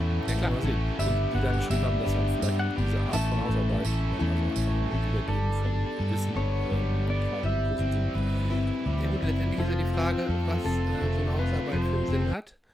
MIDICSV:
0, 0, Header, 1, 7, 480
1, 0, Start_track
1, 0, Tempo, 715990
1, 664, Time_signature, 6, 3, 24, 8
1, 8272, End_track
2, 0, Start_track
2, 0, Title_t, "Accordion"
2, 0, Program_c, 0, 21
2, 0, Note_on_c, 0, 69, 75
2, 0, Note_on_c, 0, 78, 75
2, 0, Note_on_c, 0, 85, 84
2, 634, Note_off_c, 0, 69, 0
2, 634, Note_off_c, 0, 85, 0
2, 649, Note_off_c, 0, 78, 0
2, 652, Note_on_c, 0, 83, 82
2, 654, Note_on_c, 0, 67, 74
2, 657, Note_on_c, 0, 74, 68
2, 2083, Note_off_c, 0, 83, 0
2, 2084, Note_off_c, 0, 67, 0
2, 2085, Note_off_c, 0, 74, 0
2, 2095, Note_on_c, 0, 76, 71
2, 2096, Note_on_c, 0, 69, 80
2, 2099, Note_on_c, 0, 85, 88
2, 3525, Note_off_c, 0, 69, 0
2, 3525, Note_off_c, 0, 76, 0
2, 3527, Note_off_c, 0, 85, 0
2, 8272, End_track
3, 0, Start_track
3, 0, Title_t, "Pedal steel guitar"
3, 0, Program_c, 1, 26
3, 0, Note_on_c, 1, 71, 79
3, 166, Note_off_c, 1, 71, 0
3, 665, Note_on_c, 1, 76, 81
3, 903, Note_on_c, 1, 78, 82
3, 911, Note_off_c, 1, 76, 0
3, 1141, Note_off_c, 1, 78, 0
3, 1144, Note_on_c, 1, 76, 89
3, 1737, Note_off_c, 1, 76, 0
3, 1739, Note_on_c, 1, 78, 89
3, 1862, Note_off_c, 1, 78, 0
3, 1865, Note_on_c, 1, 79, 78
3, 2101, Note_on_c, 1, 81, 106
3, 2111, Note_off_c, 1, 79, 0
3, 3275, Note_off_c, 1, 81, 0
3, 3543, Note_on_c, 1, 69, 73
3, 4237, Note_off_c, 1, 69, 0
3, 4267, Note_on_c, 1, 73, 82
3, 4757, Note_off_c, 1, 73, 0
3, 4759, Note_on_c, 1, 74, 75
3, 4995, Note_off_c, 1, 74, 0
3, 4997, Note_on_c, 1, 76, 83
3, 6165, Note_off_c, 1, 76, 0
3, 6434, Note_on_c, 1, 65, 73
3, 7144, Note_on_c, 1, 69, 79
3, 7171, Note_off_c, 1, 65, 0
3, 7634, Note_off_c, 1, 69, 0
3, 7636, Note_on_c, 1, 71, 81
3, 7854, Note_off_c, 1, 71, 0
3, 7863, Note_on_c, 1, 72, 97
3, 8272, Note_off_c, 1, 72, 0
3, 8272, End_track
4, 0, Start_track
4, 0, Title_t, "Steel-string acoustic guitar"
4, 0, Program_c, 2, 25
4, 0, Note_on_c, 2, 45, 66
4, 0, Note_on_c, 2, 57, 78
4, 0, Note_on_c, 2, 61, 71
4, 0, Note_on_c, 2, 64, 79
4, 0, Note_on_c, 2, 69, 83
4, 420, Note_off_c, 2, 69, 0
4, 426, Note_off_c, 2, 64, 0
4, 427, Note_off_c, 2, 61, 0
4, 428, Note_on_c, 2, 69, 58
4, 429, Note_off_c, 2, 45, 0
4, 429, Note_off_c, 2, 57, 0
4, 434, Note_on_c, 2, 64, 51
4, 439, Note_on_c, 2, 61, 48
4, 662, Note_off_c, 2, 61, 0
4, 662, Note_on_c, 2, 55, 77
4, 665, Note_on_c, 2, 62, 82
4, 666, Note_off_c, 2, 64, 0
4, 666, Note_off_c, 2, 69, 0
4, 668, Note_on_c, 2, 59, 79
4, 673, Note_on_c, 2, 71, 88
4, 1127, Note_off_c, 2, 55, 0
4, 1135, Note_on_c, 2, 55, 69
4, 1136, Note_off_c, 2, 62, 0
4, 1140, Note_off_c, 2, 59, 0
4, 1144, Note_off_c, 2, 71, 0
4, 1144, Note_on_c, 2, 62, 60
4, 1148, Note_on_c, 2, 59, 72
4, 1152, Note_on_c, 2, 71, 66
4, 1365, Note_off_c, 2, 71, 0
4, 1372, Note_off_c, 2, 59, 0
4, 1372, Note_off_c, 2, 62, 0
4, 1373, Note_on_c, 2, 71, 78
4, 1375, Note_off_c, 2, 55, 0
4, 1380, Note_on_c, 2, 59, 77
4, 1380, Note_on_c, 2, 62, 65
4, 1383, Note_on_c, 2, 55, 65
4, 1840, Note_off_c, 2, 71, 0
4, 1848, Note_on_c, 2, 71, 56
4, 1853, Note_off_c, 2, 59, 0
4, 1861, Note_off_c, 2, 62, 0
4, 1861, Note_on_c, 2, 59, 47
4, 1863, Note_off_c, 2, 55, 0
4, 1871, Note_on_c, 2, 62, 42
4, 2085, Note_on_c, 2, 45, 88
4, 2090, Note_on_c, 2, 57, 82
4, 2091, Note_off_c, 2, 62, 0
4, 2093, Note_off_c, 2, 71, 0
4, 2093, Note_on_c, 2, 61, 83
4, 2095, Note_off_c, 2, 59, 0
4, 2096, Note_on_c, 2, 69, 88
4, 2097, Note_on_c, 2, 64, 84
4, 2563, Note_off_c, 2, 57, 0
4, 2571, Note_off_c, 2, 61, 0
4, 2571, Note_on_c, 2, 57, 59
4, 2574, Note_off_c, 2, 45, 0
4, 2578, Note_off_c, 2, 64, 0
4, 2579, Note_off_c, 2, 69, 0
4, 2579, Note_on_c, 2, 61, 62
4, 2586, Note_on_c, 2, 64, 68
4, 2592, Note_on_c, 2, 69, 68
4, 2803, Note_off_c, 2, 64, 0
4, 2803, Note_off_c, 2, 69, 0
4, 2810, Note_off_c, 2, 57, 0
4, 2810, Note_off_c, 2, 61, 0
4, 2811, Note_on_c, 2, 64, 78
4, 2811, Note_on_c, 2, 69, 84
4, 2818, Note_on_c, 2, 57, 74
4, 2818, Note_on_c, 2, 61, 75
4, 2822, Note_on_c, 2, 45, 70
4, 3281, Note_off_c, 2, 69, 0
4, 3289, Note_on_c, 2, 69, 58
4, 3291, Note_off_c, 2, 64, 0
4, 3299, Note_off_c, 2, 61, 0
4, 3299, Note_on_c, 2, 64, 51
4, 3301, Note_off_c, 2, 57, 0
4, 3302, Note_off_c, 2, 45, 0
4, 3307, Note_on_c, 2, 61, 50
4, 3536, Note_off_c, 2, 69, 0
4, 3541, Note_off_c, 2, 64, 0
4, 3541, Note_on_c, 2, 55, 66
4, 3542, Note_off_c, 2, 61, 0
4, 3544, Note_on_c, 2, 62, 70
4, 3546, Note_on_c, 2, 59, 68
4, 3550, Note_on_c, 2, 69, 74
4, 3763, Note_off_c, 2, 69, 0
4, 3771, Note_on_c, 2, 69, 55
4, 3774, Note_off_c, 2, 59, 0
4, 3779, Note_off_c, 2, 62, 0
4, 3782, Note_off_c, 2, 55, 0
4, 3782, Note_on_c, 2, 59, 45
4, 3787, Note_on_c, 2, 62, 42
4, 4016, Note_on_c, 2, 55, 49
4, 4017, Note_off_c, 2, 69, 0
4, 4018, Note_off_c, 2, 62, 0
4, 4023, Note_off_c, 2, 59, 0
4, 4026, Note_on_c, 2, 62, 60
4, 4030, Note_on_c, 2, 59, 55
4, 4036, Note_on_c, 2, 69, 66
4, 4253, Note_off_c, 2, 69, 0
4, 4257, Note_off_c, 2, 59, 0
4, 4259, Note_off_c, 2, 62, 0
4, 4260, Note_off_c, 2, 55, 0
4, 4261, Note_on_c, 2, 69, 68
4, 4265, Note_on_c, 2, 59, 65
4, 4267, Note_on_c, 2, 62, 59
4, 4270, Note_on_c, 2, 55, 55
4, 4490, Note_off_c, 2, 55, 0
4, 4498, Note_off_c, 2, 62, 0
4, 4499, Note_off_c, 2, 59, 0
4, 4499, Note_on_c, 2, 55, 53
4, 4503, Note_off_c, 2, 69, 0
4, 4506, Note_on_c, 2, 62, 58
4, 4507, Note_on_c, 2, 59, 55
4, 4516, Note_on_c, 2, 69, 60
4, 4726, Note_off_c, 2, 69, 0
4, 4734, Note_on_c, 2, 69, 45
4, 4739, Note_off_c, 2, 59, 0
4, 4741, Note_off_c, 2, 55, 0
4, 4745, Note_off_c, 2, 62, 0
4, 4747, Note_on_c, 2, 59, 47
4, 4755, Note_on_c, 2, 62, 41
4, 4979, Note_off_c, 2, 69, 0
4, 4979, Note_on_c, 2, 55, 67
4, 4981, Note_off_c, 2, 62, 0
4, 4983, Note_off_c, 2, 59, 0
4, 4984, Note_on_c, 2, 60, 77
4, 4986, Note_on_c, 2, 64, 85
4, 4989, Note_on_c, 2, 71, 75
4, 5211, Note_off_c, 2, 71, 0
4, 5219, Note_on_c, 2, 71, 47
4, 5222, Note_off_c, 2, 55, 0
4, 5223, Note_off_c, 2, 64, 0
4, 5224, Note_off_c, 2, 60, 0
4, 5231, Note_on_c, 2, 64, 45
4, 5239, Note_on_c, 2, 60, 41
4, 5458, Note_off_c, 2, 60, 0
4, 5461, Note_off_c, 2, 64, 0
4, 5461, Note_on_c, 2, 55, 51
4, 5462, Note_off_c, 2, 71, 0
4, 5466, Note_on_c, 2, 60, 54
4, 5469, Note_on_c, 2, 64, 59
4, 5473, Note_on_c, 2, 71, 64
4, 5691, Note_off_c, 2, 71, 0
4, 5693, Note_off_c, 2, 64, 0
4, 5699, Note_on_c, 2, 71, 76
4, 5701, Note_off_c, 2, 60, 0
4, 5701, Note_on_c, 2, 64, 69
4, 5703, Note_off_c, 2, 55, 0
4, 5709, Note_on_c, 2, 60, 67
4, 5712, Note_on_c, 2, 55, 53
4, 5926, Note_off_c, 2, 55, 0
4, 5930, Note_off_c, 2, 60, 0
4, 5934, Note_on_c, 2, 55, 59
4, 5938, Note_off_c, 2, 64, 0
4, 5938, Note_on_c, 2, 60, 66
4, 5942, Note_off_c, 2, 71, 0
4, 5946, Note_on_c, 2, 64, 73
4, 5950, Note_on_c, 2, 71, 68
4, 6166, Note_off_c, 2, 71, 0
4, 6174, Note_on_c, 2, 71, 54
4, 6178, Note_off_c, 2, 64, 0
4, 6180, Note_off_c, 2, 55, 0
4, 6182, Note_off_c, 2, 60, 0
4, 6186, Note_on_c, 2, 64, 48
4, 6191, Note_on_c, 2, 60, 49
4, 6410, Note_off_c, 2, 60, 0
4, 6413, Note_on_c, 2, 53, 77
4, 6418, Note_on_c, 2, 57, 78
4, 6418, Note_on_c, 2, 60, 77
4, 6419, Note_off_c, 2, 64, 0
4, 6420, Note_off_c, 2, 71, 0
4, 6422, Note_on_c, 2, 65, 78
4, 6425, Note_on_c, 2, 69, 73
4, 6656, Note_off_c, 2, 69, 0
4, 6659, Note_off_c, 2, 53, 0
4, 6661, Note_off_c, 2, 65, 0
4, 6662, Note_off_c, 2, 57, 0
4, 6662, Note_off_c, 2, 60, 0
4, 6664, Note_on_c, 2, 69, 55
4, 6669, Note_on_c, 2, 65, 49
4, 6682, Note_on_c, 2, 60, 39
4, 6896, Note_off_c, 2, 60, 0
4, 6898, Note_off_c, 2, 65, 0
4, 6900, Note_on_c, 2, 57, 54
4, 6904, Note_on_c, 2, 60, 52
4, 6905, Note_off_c, 2, 69, 0
4, 6907, Note_on_c, 2, 65, 55
4, 6914, Note_on_c, 2, 69, 61
4, 7126, Note_off_c, 2, 69, 0
4, 7130, Note_off_c, 2, 65, 0
4, 7133, Note_off_c, 2, 60, 0
4, 7134, Note_on_c, 2, 69, 67
4, 7135, Note_off_c, 2, 57, 0
4, 7138, Note_on_c, 2, 65, 61
4, 7141, Note_on_c, 2, 60, 64
4, 7143, Note_on_c, 2, 57, 63
4, 7148, Note_on_c, 2, 53, 53
4, 7371, Note_off_c, 2, 57, 0
4, 7375, Note_off_c, 2, 60, 0
4, 7379, Note_on_c, 2, 57, 61
4, 7380, Note_off_c, 2, 69, 0
4, 7381, Note_off_c, 2, 65, 0
4, 7383, Note_on_c, 2, 60, 64
4, 7386, Note_off_c, 2, 53, 0
4, 7390, Note_on_c, 2, 65, 64
4, 7397, Note_on_c, 2, 69, 63
4, 7609, Note_off_c, 2, 69, 0
4, 7617, Note_on_c, 2, 69, 49
4, 7619, Note_off_c, 2, 65, 0
4, 7622, Note_off_c, 2, 57, 0
4, 7624, Note_off_c, 2, 60, 0
4, 7627, Note_on_c, 2, 65, 47
4, 7631, Note_on_c, 2, 60, 40
4, 7853, Note_off_c, 2, 65, 0
4, 7854, Note_off_c, 2, 60, 0
4, 7855, Note_on_c, 2, 53, 79
4, 7855, Note_on_c, 2, 57, 73
4, 7859, Note_off_c, 2, 69, 0
4, 7861, Note_on_c, 2, 65, 68
4, 7863, Note_on_c, 2, 60, 69
4, 7867, Note_on_c, 2, 69, 78
4, 8089, Note_off_c, 2, 69, 0
4, 8097, Note_on_c, 2, 69, 54
4, 8099, Note_off_c, 2, 53, 0
4, 8099, Note_off_c, 2, 65, 0
4, 8100, Note_off_c, 2, 57, 0
4, 8103, Note_off_c, 2, 60, 0
4, 8107, Note_on_c, 2, 65, 43
4, 8116, Note_on_c, 2, 60, 38
4, 8272, Note_off_c, 2, 60, 0
4, 8272, Note_off_c, 2, 65, 0
4, 8272, Note_off_c, 2, 69, 0
4, 8272, End_track
5, 0, Start_track
5, 0, Title_t, "Overdriven electric guitar"
5, 0, Program_c, 3, 29
5, 0, Note_on_c, 3, 52, 79
5, 438, Note_on_c, 3, 57, 60
5, 652, Note_off_c, 3, 52, 0
5, 656, Note_off_c, 3, 57, 0
5, 657, Note_on_c, 3, 43, 84
5, 662, Note_on_c, 3, 50, 86
5, 676, Note_on_c, 3, 67, 98
5, 1149, Note_off_c, 3, 67, 0
5, 1157, Note_on_c, 3, 67, 76
5, 1369, Note_off_c, 3, 67, 0
5, 1377, Note_on_c, 3, 67, 88
5, 1380, Note_off_c, 3, 43, 0
5, 1382, Note_off_c, 3, 50, 0
5, 1392, Note_on_c, 3, 50, 77
5, 1395, Note_on_c, 3, 43, 67
5, 1846, Note_off_c, 3, 67, 0
5, 1854, Note_on_c, 3, 67, 67
5, 1872, Note_on_c, 3, 55, 64
5, 2084, Note_off_c, 3, 67, 0
5, 2092, Note_off_c, 3, 50, 0
5, 2093, Note_off_c, 3, 55, 0
5, 2094, Note_off_c, 3, 43, 0
5, 2098, Note_on_c, 3, 52, 98
5, 2566, Note_off_c, 3, 52, 0
5, 2574, Note_on_c, 3, 52, 71
5, 2824, Note_off_c, 3, 52, 0
5, 2832, Note_on_c, 3, 52, 73
5, 3311, Note_on_c, 3, 57, 60
5, 3533, Note_off_c, 3, 52, 0
5, 3533, Note_off_c, 3, 57, 0
5, 8272, End_track
6, 0, Start_track
6, 0, Title_t, "Fingered electric bass"
6, 0, Program_c, 4, 33
6, 0, Note_on_c, 4, 40, 89
6, 118, Note_off_c, 4, 40, 0
6, 182, Note_on_c, 4, 33, 84
6, 357, Note_off_c, 4, 33, 0
6, 421, Note_on_c, 4, 33, 94
6, 596, Note_off_c, 4, 33, 0
6, 662, Note_on_c, 4, 31, 81
6, 836, Note_off_c, 4, 31, 0
6, 901, Note_on_c, 4, 31, 85
6, 1076, Note_off_c, 4, 31, 0
6, 1140, Note_on_c, 4, 31, 94
6, 1315, Note_off_c, 4, 31, 0
6, 1384, Note_on_c, 4, 31, 82
6, 1558, Note_off_c, 4, 31, 0
6, 1623, Note_on_c, 4, 43, 90
6, 1797, Note_off_c, 4, 43, 0
6, 1861, Note_on_c, 4, 31, 90
6, 2036, Note_off_c, 4, 31, 0
6, 2104, Note_on_c, 4, 33, 85
6, 2278, Note_off_c, 4, 33, 0
6, 2341, Note_on_c, 4, 33, 86
6, 2516, Note_off_c, 4, 33, 0
6, 2580, Note_on_c, 4, 33, 82
6, 2755, Note_off_c, 4, 33, 0
6, 2822, Note_on_c, 4, 40, 88
6, 2997, Note_off_c, 4, 40, 0
6, 3061, Note_on_c, 4, 33, 88
6, 3236, Note_off_c, 4, 33, 0
6, 3302, Note_on_c, 4, 33, 93
6, 3477, Note_off_c, 4, 33, 0
6, 3538, Note_on_c, 4, 31, 71
6, 3906, Note_off_c, 4, 31, 0
6, 4021, Note_on_c, 4, 43, 76
6, 4205, Note_off_c, 4, 43, 0
6, 4260, Note_on_c, 4, 31, 76
6, 4445, Note_off_c, 4, 31, 0
6, 4503, Note_on_c, 4, 31, 79
6, 4870, Note_off_c, 4, 31, 0
6, 4984, Note_on_c, 4, 31, 78
6, 5167, Note_off_c, 4, 31, 0
6, 5223, Note_on_c, 4, 31, 75
6, 5407, Note_off_c, 4, 31, 0
6, 5463, Note_on_c, 4, 31, 84
6, 5830, Note_off_c, 4, 31, 0
6, 5939, Note_on_c, 4, 38, 75
6, 6124, Note_off_c, 4, 38, 0
6, 6182, Note_on_c, 4, 30, 77
6, 6366, Note_off_c, 4, 30, 0
6, 6421, Note_on_c, 4, 29, 82
6, 6789, Note_off_c, 4, 29, 0
6, 6897, Note_on_c, 4, 41, 88
6, 7083, Note_off_c, 4, 41, 0
6, 7138, Note_on_c, 4, 29, 75
6, 7324, Note_off_c, 4, 29, 0
6, 7384, Note_on_c, 4, 29, 78
6, 7750, Note_off_c, 4, 29, 0
6, 7863, Note_on_c, 4, 29, 79
6, 8047, Note_off_c, 4, 29, 0
6, 8101, Note_on_c, 4, 29, 80
6, 8272, Note_off_c, 4, 29, 0
6, 8272, End_track
7, 0, Start_track
7, 0, Title_t, "Drums"
7, 187, Note_on_c, 9, 54, 95
7, 254, Note_off_c, 9, 54, 0
7, 668, Note_on_c, 9, 54, 91
7, 735, Note_off_c, 9, 54, 0
7, 1028, Note_on_c, 9, 54, 30
7, 1095, Note_off_c, 9, 54, 0
7, 1144, Note_on_c, 9, 54, 99
7, 1211, Note_off_c, 9, 54, 0
7, 1625, Note_on_c, 9, 54, 85
7, 1692, Note_off_c, 9, 54, 0
7, 1864, Note_on_c, 9, 54, 30
7, 1931, Note_off_c, 9, 54, 0
7, 2098, Note_on_c, 9, 54, 96
7, 2165, Note_off_c, 9, 54, 0
7, 2222, Note_on_c, 9, 54, 31
7, 2289, Note_off_c, 9, 54, 0
7, 2578, Note_on_c, 9, 54, 95
7, 2645, Note_off_c, 9, 54, 0
7, 3055, Note_on_c, 9, 54, 87
7, 3122, Note_off_c, 9, 54, 0
7, 8272, End_track
0, 0, End_of_file